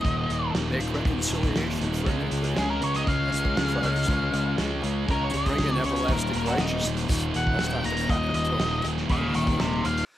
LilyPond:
<<
  \new Staff \with { instrumentName = "Lead electric guitar" } { \time 4/4 \key des \lydian \tempo 4 = 119 ees''4 r2. | r4 aes'16 bes'16 des''16 ees''16 f''2~ | f''4 r4 bes'16 des''16 ees''4 des''8 | bes'8 bes'16 ges'16 ees'8 r4 ges''4 bes''8 |
ees''8 ees''4 r8 <des'' f''>8 <bes' ees''>8 <g' c''>8 f''8 | }
  \new Staff \with { instrumentName = "Distorted electric guitar" } { \clef bass \time 4/4 \key des \lydian <ees, bes, ees>4 <ees, bes, ees>8 <ees, bes, ees>8 <ees, bes, ees>4 <ees, bes, ees>8 <ees, bes, ees>8 | <des aes des'>4 <des aes des'>8 <des aes des'>8 <des aes des'>4 <des aes des'>8 <des aes des'>8 | <des aes des'>4 <des aes des'>8 <des aes des'>8 <des aes des'>4 <des aes des'>8 <des aes des'>8 | <ees, bes, ees>4 <ees, bes, ees>8 <ees, bes, ees>8 <ees, bes, ees>4 <ees, bes, ees>8 <ees, bes, ees>8 |
<ees, bes, ees>4 <ees, bes, ees>8 <ees, bes, ees>8 <ees, bes, ees>4 <ees, bes, ees>8 <ees, bes, ees>8 | }
  \new Staff \with { instrumentName = "Distorted electric guitar" } { \clef bass \time 4/4 \key des \lydian <ees, bes, ees>4 <ees, bes, ees>8 <ees, bes, ees>8 <ees, bes, ees>4 <ees, bes, ees>8 <ees, bes, ees>8 | <des aes des'>4 <des aes des'>8 <des aes des'>8 <des aes des'>4 <des aes des'>8 <des aes des'>8 | <des aes des'>4 <des aes des'>8 <des aes des'>8 <des aes des'>4 <des aes des'>8 <des aes des'>8 | <ees, bes, ees>4 <ees, bes, ees>8 <ees, bes, ees>8 <ees, bes, ees>4 <ees, bes, ees>8 <ees, bes, ees>8 |
<ees, bes, ees>4 <ees, bes, ees>8 <ees, bes, ees>8 <ees, bes, ees>4 <ees, bes, ees>8 <ees, bes, ees>8 | }
  \new Staff \with { instrumentName = "Fingered electric bass" } { \clef bass \time 4/4 \key des \lydian ees,,8 ees,,8 ees,,8 ees,,8 ees,,8 ees,,8 ees,,8 ees,,8 | des,8 des,8 des,8 des,8 des,8 des,8 des,8 des,8 | des,8 des,8 des,8 des,8 des,8 des,8 des,8 des,8 | ees,,8 ees,,8 ees,,8 ees,,8 ees,,8 ees,,8 ees,,8 ees,,8 |
ees,,8 ees,,8 ees,,8 ees,,8 ees,,8 ees,,8 ees,,8 ees,,8 | }
  \new DrumStaff \with { instrumentName = "Drums" } \drummode { \time 4/4 <hh bd>8 hh8 <hh sn>8 hh16 sn16 <hh bd>8 hh16 <hh bd>16 <hh sn>8 hh16 hh16 | <hh bd>8 hh16 hh16 <hh sn>8 hh16 <hh sn>16 <hh bd>8 hh16 bd16 <hh sn>8 hh16 hh16 | <hh bd>8 hh8 <hh sn>8 hh8 <hh bd>8 hh16 <hh bd>16 <hh bd sn>8 hh16 hh16 | <hh bd>8 hh16 hh16 <hh sn>8 hh16 <hh sn>16 <hh bd>8 hh16 bd16 <hh sn>8 hh16 hh16 |
<hh bd>8 hh8 <hh sn>8 hh16 sn16 <hh bd>8 hh16 <hh bd>16 <hh sn>8 hh16 hh16 | }
>>